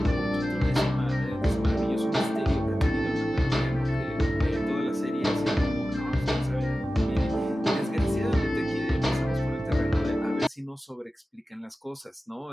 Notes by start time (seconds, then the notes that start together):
0.03 A#1 G3 C4 D4 F4 A#4 C5 G5 D6, kick, closed hi-hat
0.07 D5
0.40 C5, closed hi-hat
0.62 C2, kick
0.74 snare, closed hi-hat
1.08 A#4, closed hi-hat
1.32 G1
1.41 A1 G3 A3 C#4 E4 A4 C#6, kick, closed hi-hat
1.65 kick
1.75 G3 A3 C#4 E4 A4, closed hi-hat
2.12 G5, snare, closed hi-hat
2.35 G4 E5
2.46 G1 E4 C#5, kick, closed hi-hat
2.68 C#4 A4
2.80 A1 F3 C4 D4 E4 A4 C5 E5 E6, kick, closed hi-hat
3.15 closed hi-hat
3.38 C2, kick
3.49 F4, snare, closed hi-hat
3.74 G4
3.84 A4, closed hi-hat
4.07 A1
4.16 G3 A#3 D4 E4 A4 A5, kick, closed hi-hat
4.20 G1 A#4
4.41 G4, kick
4.52 G3 A#3 D4 E4 A4, closed hi-hat
4.56 A4
5.22 A1 G3 A#3 D4 E4 A4, snare
5.46 snare
5.56 A#1 G3 C4 D4 F4 A#4 C5 D5 G5 D6, kick, closed hi-hat
5.92 C5, closed hi-hat
6.13 C2, kick
6.26 snare, closed hi-hat
6.60 A#4, closed hi-hat
6.83 G1
6.94 A1 G3 A3 C#4 E4 A4 C#6, kick, closed hi-hat
7.17 kick
7.29 G3 A3 C4 E4, closed hi-hat
7.34 A4
7.38 C#4
7.63 snare, closed hi-hat
7.98 G1 G3 A3 C#4, kick, open hi-hat
8.02 E4 G4
8.31 A1 F3 C4 D4 E4 A4 C5 E5 E6, kick, closed hi-hat
8.67 closed hi-hat
8.89 C2, kick
9.01 F4, snare, closed hi-hat
9.26 G4
9.36 A4, closed hi-hat
9.59 A1
9.69 G1 G3 A#3 D4 E4 A4 A#4 A5, kick, closed hi-hat
9.93 G4, kick
10.03 G3 A#3 D4 E4 G#4, closed hi-hat
10.08 A4
10.14 A4
10.39 snare, closed hi-hat